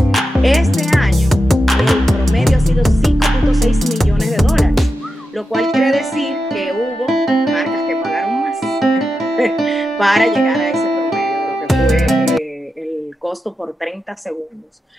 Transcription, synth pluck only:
0, 0, Header, 1, 2, 480
1, 0, Start_track
1, 0, Tempo, 384615
1, 1159, Time_signature, 4, 2, 24, 8
1, 15465, End_track
2, 0, Start_track
2, 0, Title_t, "Synth pluck"
2, 0, Program_c, 0, 84
2, 0, Note_on_c, 0, 48, 98
2, 0, Note_on_c, 0, 52, 79
2, 0, Note_on_c, 0, 55, 83
2, 0, Note_on_c, 0, 60, 94
2, 426, Note_off_c, 0, 60, 0
2, 438, Note_off_c, 0, 48, 0
2, 441, Note_on_c, 0, 60, 83
2, 668, Note_off_c, 0, 55, 0
2, 683, Note_off_c, 0, 52, 0
2, 683, Note_on_c, 0, 55, 85
2, 921, Note_on_c, 0, 52, 77
2, 1166, Note_on_c, 0, 48, 96
2, 1382, Note_off_c, 0, 52, 0
2, 1397, Note_on_c, 0, 52, 78
2, 1624, Note_off_c, 0, 55, 0
2, 1639, Note_on_c, 0, 55, 78
2, 1640, Note_off_c, 0, 60, 0
2, 1882, Note_on_c, 0, 60, 100
2, 2349, Note_off_c, 0, 60, 0
2, 2363, Note_off_c, 0, 48, 0
2, 2364, Note_on_c, 0, 60, 80
2, 2587, Note_off_c, 0, 55, 0
2, 2598, Note_off_c, 0, 52, 0
2, 2602, Note_on_c, 0, 55, 101
2, 2839, Note_on_c, 0, 52, 76
2, 3073, Note_on_c, 0, 50, 90
2, 3079, Note_off_c, 0, 52, 0
2, 3081, Note_off_c, 0, 55, 0
2, 3082, Note_off_c, 0, 60, 0
2, 3316, Note_on_c, 0, 52, 76
2, 3566, Note_on_c, 0, 57, 79
2, 3799, Note_on_c, 0, 62, 95
2, 4261, Note_off_c, 0, 62, 0
2, 4276, Note_off_c, 0, 50, 0
2, 4276, Note_on_c, 0, 62, 95
2, 4503, Note_off_c, 0, 57, 0
2, 4518, Note_off_c, 0, 52, 0
2, 4518, Note_on_c, 0, 57, 99
2, 4764, Note_on_c, 0, 52, 78
2, 4996, Note_on_c, 0, 50, 86
2, 5219, Note_off_c, 0, 52, 0
2, 5234, Note_on_c, 0, 52, 79
2, 5452, Note_off_c, 0, 57, 0
2, 5466, Note_on_c, 0, 57, 77
2, 5478, Note_off_c, 0, 62, 0
2, 5723, Note_on_c, 0, 62, 96
2, 6198, Note_off_c, 0, 50, 0
2, 6437, Note_off_c, 0, 52, 0
2, 6673, Note_off_c, 0, 57, 0
2, 6921, Note_off_c, 0, 62, 0
2, 14598, Note_on_c, 0, 48, 94
2, 14849, Note_on_c, 0, 52, 76
2, 15073, Note_on_c, 0, 55, 85
2, 15315, Note_on_c, 0, 60, 95
2, 15465, Note_off_c, 0, 48, 0
2, 15465, Note_off_c, 0, 52, 0
2, 15465, Note_off_c, 0, 55, 0
2, 15465, Note_off_c, 0, 60, 0
2, 15465, End_track
0, 0, End_of_file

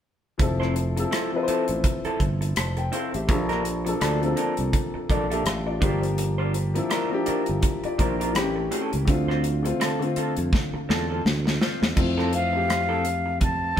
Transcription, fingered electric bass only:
0, 0, Header, 1, 3, 480
1, 0, Start_track
1, 0, Key_signature, -1, "major"
1, 0, Tempo, 723676
1, 261, Time_signature, 4, 2, 24, 8
1, 9147, End_track
2, 0, Start_track
2, 0, Title_t, "Fingered electric bass"
2, 0, Program_c, 0, 33
2, 266, Note_on_c, 0, 29, 90
2, 689, Note_off_c, 0, 29, 0
2, 1122, Note_on_c, 0, 33, 71
2, 1210, Note_off_c, 0, 33, 0
2, 1463, Note_on_c, 0, 31, 84
2, 1675, Note_off_c, 0, 31, 0
2, 1704, Note_on_c, 0, 29, 71
2, 1915, Note_off_c, 0, 29, 0
2, 2087, Note_on_c, 0, 33, 73
2, 2181, Note_off_c, 0, 33, 0
2, 2181, Note_on_c, 0, 34, 99
2, 2606, Note_off_c, 0, 34, 0
2, 2663, Note_on_c, 0, 38, 80
2, 2874, Note_off_c, 0, 38, 0
2, 3042, Note_on_c, 0, 36, 73
2, 3130, Note_off_c, 0, 36, 0
2, 3383, Note_on_c, 0, 34, 85
2, 3594, Note_off_c, 0, 34, 0
2, 3622, Note_on_c, 0, 33, 81
2, 3834, Note_off_c, 0, 33, 0
2, 3861, Note_on_c, 0, 31, 84
2, 4498, Note_off_c, 0, 31, 0
2, 4970, Note_on_c, 0, 31, 73
2, 5054, Note_off_c, 0, 31, 0
2, 5301, Note_on_c, 0, 34, 84
2, 5546, Note_off_c, 0, 34, 0
2, 5546, Note_on_c, 0, 33, 80
2, 5756, Note_off_c, 0, 33, 0
2, 5926, Note_on_c, 0, 37, 75
2, 6012, Note_off_c, 0, 37, 0
2, 6023, Note_on_c, 0, 38, 90
2, 6446, Note_off_c, 0, 38, 0
2, 6883, Note_on_c, 0, 41, 73
2, 6970, Note_off_c, 0, 41, 0
2, 7225, Note_on_c, 0, 40, 80
2, 7435, Note_off_c, 0, 40, 0
2, 7464, Note_on_c, 0, 38, 74
2, 7674, Note_off_c, 0, 38, 0
2, 7841, Note_on_c, 0, 40, 74
2, 7929, Note_off_c, 0, 40, 0
2, 7941, Note_on_c, 0, 41, 95
2, 9113, Note_off_c, 0, 41, 0
2, 9147, End_track
3, 0, Start_track
3, 0, Title_t, "Muted fingered electric bass strokes"
3, 983, Note_on_c, 9, 29, 39
3, 1049, Note_off_c, 9, 29, 0
3, 1363, Note_on_c, 9, 29, 41
3, 1429, Note_off_c, 9, 29, 0
3, 3283, Note_on_c, 9, 29, 45
3, 3350, Note_off_c, 9, 29, 0
3, 4828, Note_on_c, 9, 29, 40
3, 4894, Note_off_c, 9, 29, 0
3, 5205, Note_on_c, 9, 29, 44
3, 5271, Note_off_c, 9, 29, 0
3, 6745, Note_on_c, 9, 29, 40
3, 6812, Note_off_c, 9, 29, 0
3, 7124, Note_on_c, 9, 29, 44
3, 7190, Note_off_c, 9, 29, 0
3, 9147, End_track
0, 0, End_of_file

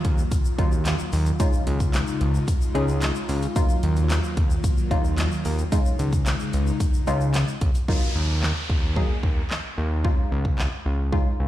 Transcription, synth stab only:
0, 0, Header, 1, 2, 480
1, 0, Start_track
1, 0, Key_signature, -6, "minor"
1, 0, Tempo, 540541
1, 1241, Time_signature, 4, 2, 24, 8
1, 10190, End_track
2, 0, Start_track
2, 0, Title_t, "Synth stab"
2, 0, Program_c, 0, 62
2, 519, Note_on_c, 0, 54, 89
2, 521, Note_on_c, 0, 58, 80
2, 522, Note_on_c, 0, 63, 80
2, 524, Note_on_c, 0, 65, 96
2, 1074, Note_off_c, 0, 54, 0
2, 1074, Note_off_c, 0, 58, 0
2, 1075, Note_off_c, 0, 63, 0
2, 1076, Note_off_c, 0, 65, 0
2, 1241, Note_on_c, 0, 56, 86
2, 1243, Note_on_c, 0, 61, 81
2, 1244, Note_on_c, 0, 63, 80
2, 1246, Note_on_c, 0, 65, 96
2, 1979, Note_off_c, 0, 56, 0
2, 1980, Note_off_c, 0, 61, 0
2, 1981, Note_off_c, 0, 63, 0
2, 1981, Note_off_c, 0, 65, 0
2, 2438, Note_on_c, 0, 56, 86
2, 2441, Note_on_c, 0, 61, 81
2, 2441, Note_on_c, 0, 63, 83
2, 2443, Note_on_c, 0, 68, 96
2, 2993, Note_off_c, 0, 56, 0
2, 2994, Note_off_c, 0, 61, 0
2, 2995, Note_off_c, 0, 63, 0
2, 2995, Note_off_c, 0, 68, 0
2, 3159, Note_on_c, 0, 54, 89
2, 3159, Note_on_c, 0, 58, 79
2, 3161, Note_on_c, 0, 63, 81
2, 3163, Note_on_c, 0, 65, 99
2, 3898, Note_off_c, 0, 54, 0
2, 3898, Note_off_c, 0, 58, 0
2, 3899, Note_off_c, 0, 63, 0
2, 3900, Note_off_c, 0, 65, 0
2, 4360, Note_on_c, 0, 54, 92
2, 4360, Note_on_c, 0, 58, 82
2, 4362, Note_on_c, 0, 63, 79
2, 4364, Note_on_c, 0, 65, 102
2, 4914, Note_off_c, 0, 54, 0
2, 4914, Note_off_c, 0, 58, 0
2, 4915, Note_off_c, 0, 63, 0
2, 4916, Note_off_c, 0, 65, 0
2, 5080, Note_on_c, 0, 56, 92
2, 5082, Note_on_c, 0, 61, 83
2, 5083, Note_on_c, 0, 63, 80
2, 5085, Note_on_c, 0, 65, 95
2, 5818, Note_off_c, 0, 56, 0
2, 5819, Note_off_c, 0, 61, 0
2, 5820, Note_off_c, 0, 63, 0
2, 5821, Note_off_c, 0, 65, 0
2, 6280, Note_on_c, 0, 56, 85
2, 6281, Note_on_c, 0, 61, 83
2, 6283, Note_on_c, 0, 63, 82
2, 6284, Note_on_c, 0, 65, 94
2, 6834, Note_off_c, 0, 56, 0
2, 6834, Note_off_c, 0, 61, 0
2, 6835, Note_off_c, 0, 63, 0
2, 6836, Note_off_c, 0, 65, 0
2, 7001, Note_on_c, 0, 54, 88
2, 7001, Note_on_c, 0, 58, 80
2, 7004, Note_on_c, 0, 63, 79
2, 7005, Note_on_c, 0, 65, 93
2, 7739, Note_off_c, 0, 54, 0
2, 7739, Note_off_c, 0, 58, 0
2, 7740, Note_off_c, 0, 63, 0
2, 7741, Note_off_c, 0, 65, 0
2, 7959, Note_on_c, 0, 54, 84
2, 7961, Note_on_c, 0, 58, 79
2, 7962, Note_on_c, 0, 63, 76
2, 7963, Note_on_c, 0, 68, 95
2, 8698, Note_off_c, 0, 54, 0
2, 8699, Note_off_c, 0, 58, 0
2, 8699, Note_off_c, 0, 63, 0
2, 8700, Note_off_c, 0, 68, 0
2, 8919, Note_on_c, 0, 56, 89
2, 8919, Note_on_c, 0, 61, 81
2, 8922, Note_on_c, 0, 63, 79
2, 8922, Note_on_c, 0, 65, 94
2, 9658, Note_off_c, 0, 56, 0
2, 9658, Note_off_c, 0, 61, 0
2, 9659, Note_off_c, 0, 63, 0
2, 9659, Note_off_c, 0, 65, 0
2, 9877, Note_on_c, 0, 56, 83
2, 9878, Note_on_c, 0, 61, 78
2, 9880, Note_on_c, 0, 63, 79
2, 9882, Note_on_c, 0, 65, 96
2, 10190, Note_off_c, 0, 56, 0
2, 10190, Note_off_c, 0, 61, 0
2, 10190, Note_off_c, 0, 63, 0
2, 10190, Note_off_c, 0, 65, 0
2, 10190, End_track
0, 0, End_of_file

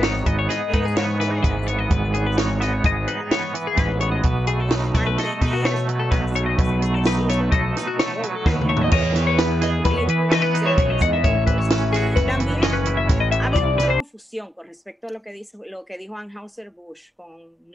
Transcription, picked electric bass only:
0, 0, Header, 1, 2, 480
1, 0, Start_track
1, 0, Key_signature, 4, "major"
1, 0, Tempo, 468750
1, 1944, Time_signature, 5, 2, 24, 8
1, 8181, Tempo, 464037
1, 14402, End_track
2, 0, Start_track
2, 0, Title_t, "Picked electric bass"
2, 0, Program_c, 0, 34
2, 0, Note_on_c, 0, 32, 98
2, 224, Note_off_c, 0, 32, 0
2, 265, Note_on_c, 0, 32, 85
2, 482, Note_off_c, 0, 32, 0
2, 756, Note_on_c, 0, 44, 82
2, 1429, Note_off_c, 0, 44, 0
2, 1474, Note_on_c, 0, 32, 78
2, 1908, Note_off_c, 0, 32, 0
2, 1947, Note_on_c, 0, 32, 99
2, 2864, Note_off_c, 0, 32, 0
2, 2908, Note_on_c, 0, 32, 90
2, 3124, Note_off_c, 0, 32, 0
2, 3870, Note_on_c, 0, 33, 79
2, 4306, Note_off_c, 0, 33, 0
2, 4340, Note_on_c, 0, 35, 98
2, 5021, Note_off_c, 0, 35, 0
2, 5064, Note_on_c, 0, 35, 92
2, 5282, Note_off_c, 0, 35, 0
2, 5547, Note_on_c, 0, 47, 89
2, 6224, Note_off_c, 0, 47, 0
2, 6264, Note_on_c, 0, 35, 76
2, 6702, Note_off_c, 0, 35, 0
2, 6741, Note_on_c, 0, 35, 101
2, 7659, Note_off_c, 0, 35, 0
2, 7700, Note_on_c, 0, 35, 86
2, 7918, Note_off_c, 0, 35, 0
2, 8665, Note_on_c, 0, 39, 82
2, 9104, Note_off_c, 0, 39, 0
2, 9144, Note_on_c, 0, 40, 96
2, 9363, Note_off_c, 0, 40, 0
2, 9371, Note_on_c, 0, 40, 82
2, 10058, Note_off_c, 0, 40, 0
2, 10112, Note_on_c, 0, 40, 82
2, 10328, Note_off_c, 0, 40, 0
2, 10341, Note_on_c, 0, 52, 88
2, 11022, Note_off_c, 0, 52, 0
2, 11064, Note_on_c, 0, 35, 91
2, 11283, Note_off_c, 0, 35, 0
2, 11310, Note_on_c, 0, 40, 98
2, 11526, Note_off_c, 0, 40, 0
2, 11548, Note_on_c, 0, 33, 94
2, 11765, Note_off_c, 0, 33, 0
2, 11784, Note_on_c, 0, 33, 76
2, 12462, Note_off_c, 0, 33, 0
2, 12503, Note_on_c, 0, 30, 80
2, 13460, Note_off_c, 0, 30, 0
2, 13460, Note_on_c, 0, 33, 85
2, 13898, Note_off_c, 0, 33, 0
2, 13940, Note_on_c, 0, 36, 102
2, 14158, Note_off_c, 0, 36, 0
2, 14180, Note_on_c, 0, 36, 80
2, 14402, Note_off_c, 0, 36, 0
2, 14402, End_track
0, 0, End_of_file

